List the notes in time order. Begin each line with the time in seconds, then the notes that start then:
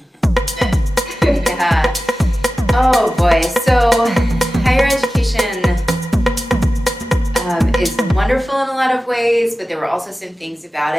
0.23 kick, mid tom, shaker
0.37 cross-stick, shaker
0.48 open hi-hat, shaker
0.61 kick, cross-stick, mid tom, shaker
0.73 kick, shaker
0.86 shaker
0.97 cross-stick, open hi-hat, shaker
1.11 shaker
1.22 kick, cross-stick, shaker
1.36 shaker
1.46 cross-stick, open hi-hat, shaker
1.60 shaker
1.71 kick, shaker
1.84 cross-stick, shaker
1.95 open hi-hat, shaker
2.09 cross-stick, shaker
2.20 kick, mid tom, shaker
2.33 shaker
2.44 cross-stick, open hi-hat, shaker
2.58 kick, mid tom, shaker
2.69 kick, cross-stick, shaker
2.83 shaker
2.93 cross-stick, open hi-hat, shaker
3.07 shaker
3.18 kick, shaker
3.31 cross-stick, shaker
3.43 open hi-hat, shaker
3.56 cross-stick, shaker
3.67 kick, shaker
3.81 shaker
3.92 cross-stick, open hi-hat, shaker
4.05 mid tom, shaker
4.16 kick, cross-stick, mid tom, high conga, shaker
4.30 low conga, shaker
4.41 cross-stick, open hi-hat, shaker
4.54 kick, mid tom, high conga, low conga, shaker
4.66 kick, shaker
4.79 cross-stick, shaker
4.90 open hi-hat, shaker
5.03 cross-stick, shaker
5.15 kick, shaker
5.28 shaker
5.39 cross-stick, open hi-hat, shaker
5.53 shaker
5.64 kick, cross-stick, shaker
5.78 shaker
5.88 cross-stick, open hi-hat, low conga, shaker
6.02 shaker
6.13 kick, mid tom, high conga, shaker
6.26 cross-stick, shaker
6.37 open hi-hat, shaker
6.51 kick, cross-stick, mid tom, high conga, low conga, shaker
6.62 kick, shaker
6.75 shaker
6.87 cross-stick, open hi-hat, shaker
7.00 high conga, shaker
7.11 kick, cross-stick, high conga, shaker
7.25 shaker
7.36 cross-stick, open hi-hat, shaker
7.50 shaker
7.60 kick, high conga, shaker
7.74 cross-stick, shaker
7.85 open hi-hat, shaker
7.99 cross-stick, mid tom, shaker
8.10 kick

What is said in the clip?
this. yeah. Oh boy. So, higher education um, is wonderful in a lot of ways, but there were also some things about